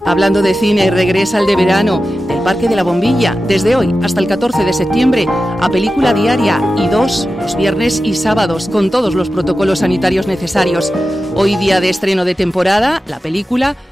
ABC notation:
X:1
M:2/4
L:1/16
Q:"Swing 16ths" 1/4=80
K:Eb
V:1 name="Upright piano"
[Bgb]2 [Bb]2 [Geg]2 [Bb] [cc'] | [Bfb]2 [Aa]2 [Bfb]2 [Gg] [Fdf]- | [Fdf]6 z2 | [Bgb]2 [Gg]2 [cgc']2 [Bb] [Gg] |
[Aea]2 [Bb] [Aa] [Ff] [Gg]2 [Ff] | [EBe]8- | [EBe]6 z2 | [EGc] d e3 a3 |]
V:2 name="Upright piano" clef=bass
[E,,E,]2 [G,B,E]2 [B,,,B,,]2 [G,B,E]2 | [F,,F,]2 [A,B,D]2 [B,,,B,,]2 [A,B,D]2 | [B,,,B,,]2 [A,B,D]2 [F,,F,]2 [A,B,D]2 | [E,,E,]2 [G,B,E]2 [B,,,B,,]2 [G,B,E]2 |
[A,,,A,,]2 [A,CE]2 [B,,,B,,]2 [A,B,D]2 | [E,,E,]2 [G,B,E]2 [B,,,B,,]2 [G,B,E]2 | [E,,E,]2 [D,,D,]2 [C,,C,]2 [D,,D,]2 | E,2 [G,B,E]2 B,,2 [G,B,E]2 |]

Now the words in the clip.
Hablando de cine, regresa el de verano del Parque de la Bombilla, desde hoy hasta el 14 de septiembre, a película diaria y dos los viernes y sábados, con todos los protocolos sanitarios necesarios. Hoy día de estreno de temporada, la película